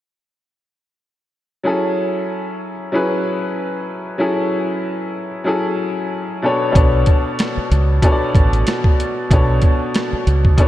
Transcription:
1.63 F#3 C#4 E4 G#4 A4
2.92 F#3 C#4 E4 G#4 B4
4.18 F#3 C#4 E4 G#4 A4
5.44 F#3 C#4 E4 G#4 A4
6.42 B2 B3 D4 A4 C#5
6.71 B2 B3 D4 A4 C#5
6.75 B1, kick, closed hi-hat
7.06 kick, closed hi-hat
7.39 cross-stick, snare, closed hi-hat
7.57 muted fingered electric bass stroke
7.71 C#2, closed hi-hat
8.02 B2 B3 D4 A4 C#5, kick, closed hi-hat
8.12 D5
8.35 A1, kick, closed hi-hat
8.53 closed hi-hat
8.67 cross-stick, snare, closed hi-hat
8.84 kick
9.00 closed hi-hat
9.30 B1 B2 B3 D4 A4 C#5, kick, closed hi-hat
9.62 kick, closed hi-hat
9.94 cross-stick, snare, closed hi-hat
10.13 muted fingered electric bass stroke
10.27 C#2, closed hi-hat
10.45 kick
10.57 B2 B3 D4 A4 C#5, kick, closed hi-hat

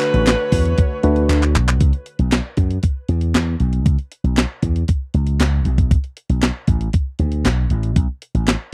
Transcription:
Already playing: D3 A3 D4 F#4 B4 C#5
0.01 clap, closed hi-hat
0.14 A1, closed hi-hat
0.27 snare, clap, closed hi-hat
0.29 clap
0.52 E2, kick, open hi-hat
0.65 closed hi-hat
0.78 kick, closed hi-hat
1.03 D2 A3 D4 F#4 B4, closed hi-hat
1.16 closed hi-hat
1.29 D2, clap, closed hi-hat
1.42 clap, closed hi-hat
1.55 B1, clap, closed hi-hat
1.68 clap, closed hi-hat
1.80 C#2, kick, closed hi-hat
1.93 closed hi-hat
2.06 closed hi-hat
2.19 B1, closed hi-hat
2.32 snare, clap, closed hi-hat
2.34 clap
2.57 F#2, kick, closed hi-hat
2.71 closed hi-hat
2.83 kick, closed hi-hat
3.08 E2, closed hi-hat
3.21 closed hi-hat
3.34 E2, snare, clap, closed hi-hat
3.60 B1, closed hi-hat
3.73 closed hi-hat
3.86 C#2, kick, closed hi-hat
3.99 closed hi-hat
4.12 closed hi-hat
4.24 B1, closed hi-hat
4.37 snare, clap, closed hi-hat
4.39 clap
4.62 E2, kick, closed hi-hat
4.76 closed hi-hat
4.88 kick, closed hi-hat
5.14 C#2, closed hi-hat
5.27 closed hi-hat
5.40 C#2, snare, clap, closed hi-hat
5.65 B1, closed hi-hat
5.78 kick, closed hi-hat
5.91 kick, closed hi-hat
6.04 closed hi-hat
6.17 closed hi-hat
6.29 B1, closed hi-hat
6.42 snare, clap, closed hi-hat
6.44 clap
6.67 A1, kick, closed hi-hat
6.81 closed hi-hat
6.93 kick, closed hi-hat
7.19 D2, closed hi-hat
7.32 closed hi-hat
7.45 B1, snare, clap, closed hi-hat
7.70 A1, closed hi-hat
7.83 closed hi-hat
7.96 B1, kick, closed hi-hat
8.22 closed hi-hat
8.34 A1, closed hi-hat
8.47 snare, clap, closed hi-hat
8.49 clap

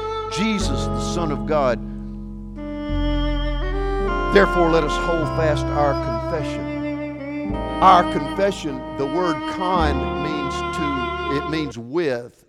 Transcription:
Already playing: G1 G3 A#3 C4 F4 A4
0.31 A4
0.58 F#1 G#3 A#3 F#4 C#5
0.63 E4 G#4
2.57 D4
2.89 F1
3.62 F#4
3.73 G4
3.99 G3 A3
4.06 C4 F4
4.10 D4
4.81 A3 C4
4.87 F4
5.19 C2
5.23 E4
6.37 D4
7.19 D4
7.44 G3
7.49 A1 A3 C4
7.53 D#4
8.70 D#4
9.75 F#3 A#3
9.79 D2 C4
9.85 F4
10.97 F#4
11.25 G#4
11.53 A#4

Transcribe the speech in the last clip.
Jesus, the Son of God. Therefore, let us hold fast our confession. Our confession, the word con means to, it means with.